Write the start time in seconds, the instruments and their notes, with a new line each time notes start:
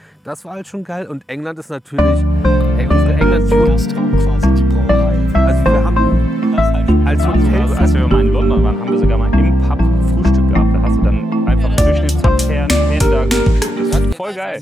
1.98 fm bass D2, analog synth pad D3 F3 A3, marimba F3 A3 D4, soft synth lead D5
2.44 fm bass C2, marimba F3 A3 D4, soft synth lead C5
2.90 fm bass D2, marimba F3 A3 D4, soft synth lead D5
3.21 fm bass G1, analog synth pad G3 A#3, marimba G3 A#3 D4, soft synth lead A#4
3.51 marimba G3 A#3 D4, soft synth lead A#4
3.67 fm bass A1
3.97 marimba G3 A#3 D4
4.13 fm bass G1
4.43 fm bass C2, analog synth pad E3 C4, marimba G3 C4 E4
4.89 fm bass A#1, marimba G3 C4 E4, soft synth lead D5
5.35 fm bass C2, marimba G3 C4 E4, soft synth lead E5
5.66 fm bass A1, marimba A3 C4 E4, analog synth pad A3, soft synth lead C5
5.96 marimba A3 C4 E4, soft synth lead C5
6.12 fm bass A#1
6.42 marimba A3 C4 E4
6.58 fm bass A1, soft synth lead E5
6.88 fm bass D2, analog synth pad F3 A3 D4, marimba A3 D4 F4
7.34 fm bass C2, marimba A3 D4 F4
7.80 fm bass D2, marimba A3 D4 F4
8.11 fm bass G1, analog synth pad G3 A#3, marimba A#3 D4 G4
8.41 marimba A#3 D4 G4
8.57 fm bass A1
8.87 marimba A#3 D4 G4
9.03 fm bass G1
9.33 fm bass C2, analog synth pad E3 C4, marimba G3 C4 E4
9.79 fm bass A#1, marimba G3 C4 E4
10.25 fm bass C2, marimba G3 C4 E4
10.55 fm bass A1, marimba A3 C4 E4, analog synth pad A3
10.86 marimba A3 C4 E4
11.02 fm bass A#1
11.32 marimba A3 C4 E4
11.48 fm bass A1
11.78 fm bass D2, analog synth pad F3 D4, marimba A3 D4 F4, soft synth lead D5, kick, closed hi-hat
12.09 closed hi-hat
12.24 fm bass C2, marimba A3 D4 F4, soft synth lead C5, kick
12.39 closed hi-hat
12.70 fm bass D2, marimba A3 D4 F4, soft synth lead D5, finger snap, snare, closed hi-hat
13.00 fm bass G1, analog synth pad G3 A#3, marimba A#3 D4 G4, soft synth lead A#4, kick, closed hi-hat
13.31 marimba A#3 D4 G4, soft synth lead A#4, finger snap, snare, closed hi-hat
13.46 fm bass A1, kick
13.62 cross-stick, closed hi-hat
13.77 marimba A#3 D4 G4
13.92 fm bass G1, closed hi-hat